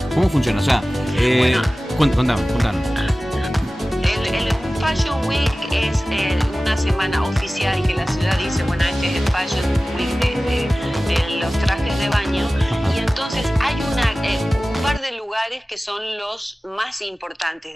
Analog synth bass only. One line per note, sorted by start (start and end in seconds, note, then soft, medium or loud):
0.11 0.20 G1 medium
0.36 0.44 G1 medium
0.47 0.56 G1 medium
0.58 0.68 G1 medium
0.82 0.91 G1 medium
0.94 1.03 G1 medium
1.06 1.15 G1 medium
1.30 1.39 A1 medium
1.42 1.51 E2 medium
1.54 1.63 A1 medium
1.90 1.99 A1 medium
2.01 2.11 A1 medium
2.25 2.34 A1 medium
2.37 2.46 A1 loud
2.49 2.58 A1 medium
2.73 2.82 A1 medium
2.85 2.94 A1 medium
2.97 3.06 A1 medium
3.21 3.30 F#1 medium
3.33 3.42 C#2 medium
3.44 3.54 F#1 medium
3.80 3.89 F#1 medium
3.92 4.01 F#1 medium
4.16 4.25 F#1 medium
4.28 4.37 F#1 medium
4.40 4.49 F#1 medium
4.63 4.72 F#1 medium
4.75 4.84 F#1 medium
4.87 4.96 F#1 medium
5.11 5.20 D2 medium
5.23 5.32 A1 medium
5.35 5.44 D2 medium
5.70 5.80 D2 medium
5.82 5.92 D2 medium
6.06 6.15 D2 medium
6.18 6.27 D2 loud
6.30 6.39 D2 medium
6.54 6.63 D2 medium
6.66 6.75 D2 medium
6.78 6.87 D2 medium
7.01 7.11 G1 medium
7.13 7.22 D2 medium
7.25 7.34 G1 medium
7.61 7.70 G1 loud
7.73 7.82 G1 medium
7.96 8.06 G#1 medium
8.09 8.18 G#1 medium
8.20 8.30 G#1 medium
8.44 8.53 G#1 medium
8.56 8.65 G#1 medium
8.68 8.77 G#1 medium
8.92 9.01 C#2 medium
9.04 9.13 G#1 medium
9.16 9.25 C#2 medium
9.51 9.61 C#2 loud
9.63 9.73 C#2 medium
9.87 9.96 C#2 medium
9.99 10.08 B1 loud
10.11 10.20 C#2 medium
10.35 10.44 C#2 medium
10.47 10.56 C#2 medium
10.59 10.68 C#2 medium
10.82 10.92 C#2 medium
10.94 11.04 G#1 medium
11.06 11.15 C#2 medium
11.42 11.51 C#2 loud
11.54 11.63 C#2 medium
11.78 11.87 C#2 medium
11.90 11.99 B1 medium
12.02 12.11 C#2 medium
12.25 12.35 C#2 medium
12.37 12.46 C#2 medium
12.49 12.58 C#2 medium
12.73 12.82 A1 medium
12.85 12.94 E2 medium
12.97 13.06 A1 medium
13.32 13.42 A1 loud
13.44 13.53 A1 medium
13.68 13.77 A1 medium
13.80 13.89 E1 loud
13.92 14.01 A1 medium
14.16 14.25 A1 medium
14.27 14.37 A1 medium
14.39 14.49 A1 medium
14.63 14.72 A1 medium
14.75 14.84 E2 medium
14.87 14.96 A1 medium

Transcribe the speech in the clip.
¿Cómo funciona? O sea, eh, contanos, contanos. El, el, un Fashion Week es eh, una semana oficial que la ciudad dice, bueno, este es el Fashion Week de, de, los trajes de baño. Y entonces hay una, eh, un par de lugares que son los más importantes, es